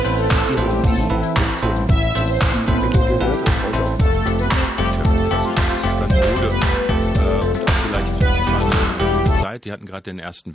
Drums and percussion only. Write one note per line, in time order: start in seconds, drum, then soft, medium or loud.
0.05 closed hi-hat medium
0.18 closed hi-hat medium
0.31 kick loud
0.31 clap loud
0.31 closed hi-hat loud
0.45 closed hi-hat medium
0.58 closed hi-hat medium
0.70 closed hi-hat medium
0.84 kick loud
0.84 closed hi-hat loud
0.97 closed hi-hat medium
1.09 closed hi-hat medium
1.23 closed hi-hat medium
1.36 kick loud
1.36 clap loud
1.36 closed hi-hat loud
1.50 closed hi-hat medium
1.63 closed hi-hat medium
1.76 closed hi-hat medium
1.89 kick loud
1.89 closed hi-hat loud
2.02 closed hi-hat medium
2.15 closed hi-hat medium
2.27 closed hi-hat medium
2.41 kick loud
2.41 clap loud
2.41 closed hi-hat loud
2.54 closed hi-hat medium
2.67 kick medium
2.67 closed hi-hat medium
2.81 closed hi-hat medium
2.94 kick loud
2.94 closed hi-hat loud
3.07 closed hi-hat medium
3.21 closed hi-hat medium
3.33 closed hi-hat medium
3.46 kick loud
3.46 clap loud
3.46 closed hi-hat loud
3.60 closed hi-hat medium
3.74 closed hi-hat medium
3.86 closed hi-hat medium
4.00 kick loud
4.00 closed hi-hat loud
4.13 closed hi-hat medium
4.27 closed hi-hat medium
4.39 closed hi-hat medium
4.51 kick loud
4.51 clap loud
4.51 closed hi-hat medium
4.65 closed hi-hat medium
4.78 closed hi-hat medium
4.91 closed hi-hat medium
5.05 kick loud
5.05 closed hi-hat loud
5.18 closed hi-hat medium
5.30 closed hi-hat medium
5.45 closed hi-hat medium
5.57 kick loud
5.57 clap loud
5.57 closed hi-hat medium
5.70 closed hi-hat medium
5.84 closed hi-hat medium
5.97 closed hi-hat medium
6.10 kick loud
6.10 closed hi-hat medium
6.23 clap soft
6.23 closed hi-hat soft
6.36 closed hi-hat medium
6.50 closed hi-hat medium
6.62 kick loud
6.62 clap loud
6.62 closed hi-hat loud
6.75 closed hi-hat medium
6.89 kick medium
6.89 closed hi-hat medium
7.02 closed hi-hat medium
7.15 kick loud
7.15 closed hi-hat loud
7.29 closed hi-hat medium
7.42 closed hi-hat medium
7.54 closed hi-hat medium
7.68 kick loud
7.68 clap loud
7.68 closed hi-hat medium
7.81 closed hi-hat medium
7.94 closed hi-hat medium
8.06 closed hi-hat medium
8.21 kick loud
8.21 closed hi-hat loud
8.34 closed hi-hat medium
8.47 closed hi-hat medium
8.60 closed hi-hat medium
8.72 kick loud
8.72 clap loud
8.72 closed hi-hat medium
8.86 closed hi-hat medium
9.00 closed hi-hat medium
9.12 closed hi-hat medium
9.26 kick loud
9.26 closed hi-hat loud
9.39 closed hi-hat medium